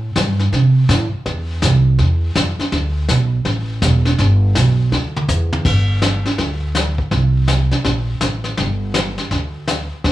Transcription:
Already playing: upright bass A2
0.16 upright bass G2, snare, hi-hat pedal
0.39 snare
0.52 upright bass C3, brush sweep, snare
0.89 upright bass A2, snare, hi-hat pedal
1.13 muted upright bass stroke
1.26 upright bass E2, brush sweep, snare
1.62 upright bass C2, snare, hi-hat pedal
1.99 upright bass E2, brush sweep, snare
2.35 upright bass F2, snare, hi-hat pedal
2.59 muted upright bass stroke, snare
2.72 upright bass D2, brush sweep, snare
3.09 upright bass B1, snare, hi-hat pedal
3.45 upright bass A1, brush sweep, snare
3.82 upright bass E1, snare, hi-hat pedal
4.05 snare
4.18 upright bass G1, brush sweep, snare
4.55 upright bass B1, snare, hi-hat pedal
4.92 upright bass D2, snare
5.16 mid tom
5.28 upright bass E2, floor tom, hi-hat pedal
5.53 floor tom
5.65 upright bass G1, brush sweep, kick, snare, crash
6.02 snare, hi-hat pedal
6.26 snare
6.38 upright bass D2, brush sweep, snare
6.75 snare, hi-hat pedal
6.98 kick
7.11 upright bass C2, brush sweep, snare
7.48 snare, hi-hat pedal
7.71 snare
7.84 upright bass A#1, brush sweep, snare
8.21 upright bass A1, snare, hi-hat pedal
8.44 snare
8.57 upright bass G1, brush sweep, snare
8.94 snare, hi-hat pedal
9.18 snare
9.31 upright bass D2, brush sweep, snare
9.68 snare, hi-hat pedal
10.04 upright bass D2, brush sweep, snare

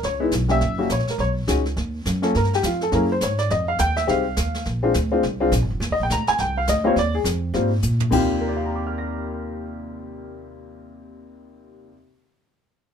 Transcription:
0.03 upright bass C#2, upright piano C#5, brush sweep, snare
0.20 upright piano G#3 B3 D#4 E4
0.31 upright bass B1, snare, hi-hat pedal
0.48 upright piano G3 A#3 C#4 G4 E5, snare
0.61 upright bass F#1, brush sweep, snare
0.78 upright piano G3 A#3 C#4 F#4
0.89 upright bass A#1, upright piano C#5, snare, hi-hat pedal
0.99 snare
1.07 muted upright bass stroke, snare
1.09 upright piano A#4, snare
1.18 upright bass B1, upright piano C#5, brush sweep, snare
1.47 upright bass C#2, upright piano G#3 C#4 D#4 F#4, snare, hi-hat pedal
1.65 snare
1.77 upright bass D#2, brush sweep, snare
2.05 upright bass F#2, snare, hi-hat pedal
2.22 upright piano A#3 C#4 F4 A4, snare
2.34 upright bass G2, upright piano A#4, brush sweep, snare
2.44 snare
2.53 upright piano G4, snare
2.63 upright bass F2, upright piano F4, snare, hi-hat pedal
2.81 upright piano A4, snare
2.92 upright bass F#2, upright piano A#3 C#4 E4 G#4 A#4, brush sweep, snare
3.12 upright piano C5
3.21 upright bass G#2, upright piano C#5, snare, hi-hat pedal
3.38 upright piano D5, snare
3.50 upright bass F2, upright piano D#5, brush sweep, snare
3.68 upright piano F5
3.79 upright bass D#2, upright piano G5, snare, hi-hat pedal
3.96 upright piano E5, snare
4.07 upright bass C2, upright piano G#3 C4 D#4 G4 F5, brush sweep, snare
4.36 upright bass D#2, snare, hi-hat pedal
4.54 snare
4.65 upright bass A#1, brush sweep, snare
4.83 upright piano G#3 C4 D4 F4
4.94 upright bass D2, snare, hi-hat pedal
5.11 upright piano G#3 C4 D4 F4
5.23 upright bass C2, brush sweep, snare
5.40 upright piano G#3 C4 D4 F4
5.52 upright bass A#1, snare, hi-hat pedal
5.62 upright bass G#1
5.70 upright bass F1
5.80 upright bass D#2, brush sweep, snare
5.90 upright bass C2, upright piano D#5
6.00 upright bass A#1, upright piano G5
6.10 upright bass D2, upright piano A#5, snare, hi-hat pedal
6.27 upright piano G#5, muted upright bass stroke, snare
6.38 upright bass C2, upright piano G5, brush sweep, snare
6.57 upright piano F5
6.67 upright bass D2, upright piano D#5, snare, hi-hat pedal
6.84 upright piano G3 A#3 C4 F4 C#5
6.96 upright bass D#2, upright piano D5, brush sweep, snare
7.15 upright piano G#4
7.24 upright bass F2, snare, hi-hat pedal
7.54 upright bass G#2, upright piano G3 A#3 C4 F4, brush sweep, snare
7.82 upright bass A#2, hi-hat pedal
8.00 floor tom
8.10 upright piano D#2 C3 G3 F4 G4, upright bass D#2, kick, crash
8.41 upright piano A#4
8.48 upright piano D5
8.57 upright piano F5
8.66 upright piano A#5
8.75 upright piano D6
8.87 upright piano F6
8.98 upright piano A#6

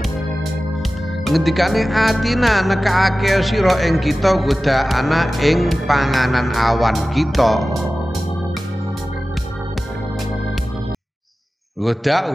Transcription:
0.04 fingered electric bass D#2, tonewheel organ D#3 G#3 C4 D#4 C5, tine electric piano D#3 G#3 C4 D#4 B4, kick, closed hi-hat
0.13 tine electric piano C5
0.46 closed hi-hat
0.85 fingered electric bass F2, kick, closed hi-hat
1.25 fingered electric bass D#2, tonewheel organ C#3 F3 C#4 G4, tine electric piano D#3 G3 C#4 F4 C5, cross-stick, closed hi-hat
1.66 fingered electric bass F1, closed hi-hat
2.07 fingered electric bass G1, closed hi-hat
2.46 fingered electric bass G#1, tine electric piano G#2 G#3 C4 G4 A#4, tonewheel organ C3 A#3 G4, kick, closed hi-hat
2.88 tonewheel organ A#4, closed hi-hat
3.27 fingered electric bass A#1, tonewheel organ F5, closed hi-hat
3.66 fingered electric bass C2, tonewheel organ G4 C5 D#5
3.70 cross-stick, closed hi-hat
4.08 fingered electric bass G1, tonewheel organ C3 G#3 A#3, closed hi-hat
4.51 fingered electric bass G#1, kick, closed hi-hat
4.87 tine electric piano A#2 G#3 B3, tonewheel organ D3 G#3 B3 F4 G#4 D5, kick, closed hi-hat
4.91 fingered electric bass A#1, tine electric piano D4 A#4
5.33 cross-stick, closed hi-hat
5.71 fingered electric bass B1, kick, closed hi-hat
6.12 fingered electric bass D2, cross-stick, closed hi-hat
6.53 fingered electric bass B1, closed hi-hat
6.92 fingered electric bass D2, tonewheel organ F4, closed hi-hat
7.33 fingered electric bass D#2, tonewheel organ C#3 F3 G3 A#3 C#4 G4 C5, tine electric piano D#3 G3 C#4 F4, kick, closed hi-hat
7.37 tine electric piano C5
7.76 closed hi-hat
8.13 fingered electric bass F2, tonewheel organ G4, closed hi-hat
8.54 fingered electric bass G2, tonewheel organ C#4 G4 A#4, cross-stick, closed hi-hat
8.96 fingered electric bass F1, closed hi-hat
9.13 tonewheel organ C5
9.34 fingered electric bass G1, tonewheel organ A#4, kick
9.38 closed hi-hat
9.75 fingered electric bass G#1, tine electric piano G#2 G#3 C4 G4 A#4, tonewheel organ G#3 A#3 D#4 C5, kick, closed hi-hat
9.79 tonewheel organ C4 G4
10.19 cross-stick, closed hi-hat
10.58 fingered electric bass A#1, kick, closed hi-hat

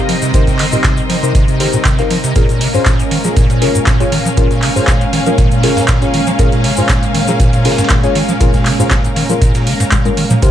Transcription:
Already playing: string machine C3 G3 D#4 C5, string section C4 A#4 D#5 G5
0.09 acid bass F3, open hi-hat, ride
0.22 acid bass C3, snare, closed hi-hat, shaker
0.34 acid bass C3, synth stab D#4 G4 A#4 C5, kick, closed hi-hat, ride, shaker
0.47 acid bass C3, kick, snare, closed hi-hat, shaker
0.59 acid bass D#3, clap, open hi-hat, ride
0.72 acid bass A#2, synth stab D#4 G4 A#4 D#5, shaker
0.84 acid bass C3, kick, snare, clap, closed hi-hat, ride, shaker
0.97 acid bass A#2, closed hi-hat, shaker
1.09 acid bass F3, snare, open hi-hat, ride
1.23 acid bass C3, synth stab D#4 G4 A#4 C5, closed hi-hat, shaker
1.35 acid bass C3, kick, closed hi-hat, ride, shaker
1.48 acid bass C3, closed hi-hat, shaker
1.60 acid bass D#3, synth stab D#4 G4 A#4 C5, snare, open hi-hat, ride
1.73 acid bass A#2, snare, closed hi-hat, shaker
1.85 acid bass C3, kick, snare, clap, closed hi-hat, ride, shaker
1.98 acid bass A#2, synth stab D#4 G4 A#4 F5, snare, closed hi-hat, shaker
2.10 acid bass F3, open hi-hat, ride
2.24 acid bass C3, closed hi-hat, ride, shaker
2.36 acid bass A#2, string machine A#2 G#3 C#4 A#4, synth stab C#4 F4 G#4 A#4, string section C#4, kick, closed hi-hat, ride, shaker
2.49 acid bass A#2, closed hi-hat, shaker
2.61 acid bass C#3, open hi-hat, ride
2.68 string section F5 G#5
2.74 acid bass G#2, synth stab C#4 F4 G#4 C5, shaker
2.86 acid bass A#2, kick, snare, clap, closed hi-hat, ride, shaker
2.99 acid bass G#2, closed hi-hat, shaker
3.11 acid bass D#3, open hi-hat, ride
3.24 acid bass F3, synth stab C#4 F4 G#4 A#4, snare, closed hi-hat, shaker
3.36 acid bass A#2, kick, closed hi-hat, ride, shaker
3.50 acid bass A#2, closed hi-hat, ride, shaker
3.62 acid bass C#3, synth stab C#4 F4 G#4 A#4, open hi-hat, ride
3.75 acid bass G#2, closed hi-hat, shaker
3.86 acid bass A#2, kick, snare, clap, closed hi-hat, ride, shaker
4.00 acid bass G#2, synth stab C#4 F4 G#4 C#5, snare, closed hi-hat, shaker
4.12 acid bass D#3, open hi-hat, ride
4.26 acid bass F3, snare, closed hi-hat, shaker
4.37 acid bass A#2, synth stab C#4 F4 G#4 A#4, kick, closed hi-hat, ride, shaker
4.51 acid bass A#2, snare, closed hi-hat, shaker
4.62 acid bass C#3, clap, open hi-hat, ride
4.76 acid bass G#2, synth stab C#4 F4 G#4 C5, shaker
4.87 acid bass A#2, kick, snare, clap, closed hi-hat, ride, shaker
5.01 acid bass G#2, closed hi-hat, shaker
5.13 acid bass D#3, snare, open hi-hat, ride
5.26 acid bass F3, synth stab C#4 F4 G#4 A#4, closed hi-hat, shaker
5.38 acid bass A#2, kick, closed hi-hat, ride, shaker
5.51 acid bass A#2, closed hi-hat, shaker
5.63 acid bass C#3, synth stab C#4 F4 G#4 A#4, snare, open hi-hat, ride
5.77 acid bass G#2, snare, ride, shaker
5.88 acid bass A#2, kick, snare, clap, closed hi-hat, ride, shaker
6.02 acid bass G#2, synth stab C#4 F4 G#4 C#5, snare, closed hi-hat, shaker
6.14 acid bass D#3, open hi-hat, ride
6.27 acid bass F3, ride, shaker
6.39 acid bass A#2, synth stab C#4 F4 G#4 A#4, kick, closed hi-hat, ride, shaker
6.52 acid bass A#2, closed hi-hat, shaker
6.64 acid bass C#3, open hi-hat, ride
6.77 acid bass G#2, synth stab C#4 F4 G#4 C5, shaker
6.89 acid bass A#2, kick, snare, clap, closed hi-hat, ride, shaker
7.03 acid bass G#2, closed hi-hat, shaker
7.15 acid bass D#3, open hi-hat, ride
7.28 acid bass F3, synth stab C#4 F4 G#4 A#4, snare, closed hi-hat, shaker
7.40 acid bass A#2, kick, closed hi-hat, ride, shaker
7.53 acid bass A#2, closed hi-hat, ride, shaker
7.65 acid bass C#3, synth stab C#4 F4 G#4 A#4, snare, open hi-hat, ride
7.72 snare, ride
7.78 acid bass G#2, snare, closed hi-hat, ride, shaker
7.84 snare, ride
7.89 acid bass A#2, kick, snare, clap, closed hi-hat, ride, shaker
8.03 acid bass G#2, synth stab C#4 F4 G#4 C#5, snare, closed hi-hat, shaker
8.15 acid bass D#3, open hi-hat, ride
8.29 acid bass F3, snare, closed hi-hat, shaker
8.40 acid bass A#2, synth stab C#4 F4 G#4 A#4, kick, closed hi-hat, ride, shaker
8.54 acid bass A#2, kick, snare, closed hi-hat, shaker
8.65 acid bass C#3, clap, open hi-hat, ride
8.79 acid bass G#2, synth stab C#4 F4 G#4 C5, shaker
8.91 acid bass A#2, kick, snare, clap, closed hi-hat, ride, shaker
9.04 acid bass G#2, closed hi-hat, shaker
9.16 acid bass D#3, open hi-hat, ride
9.29 acid bass F3, synth stab C#4 F4 G#4 A#4, closed hi-hat, shaker
9.41 acid bass A#2, kick, closed hi-hat, ride, shaker
9.54 acid bass A#2, closed hi-hat, ride, shaker
9.67 acid bass C#3, open hi-hat
9.80 acid bass G#2, closed hi-hat, ride, shaker
9.92 acid bass A#2, kick, clap, closed hi-hat, high tom, ride, shaker
10.05 acid bass G#2, synth stab C#4 F4 G#4 A#4, closed hi-hat, high tom, shaker
10.17 acid bass D#3, open hi-hat, ride
10.30 acid bass F3, closed hi-hat, mid tom, ride, shaker
10.42 acid bass C3, string machine C3 G3 D#4, string section C4, synth stab D#4 G4 A#4 C5, kick, closed hi-hat, ride, shaker

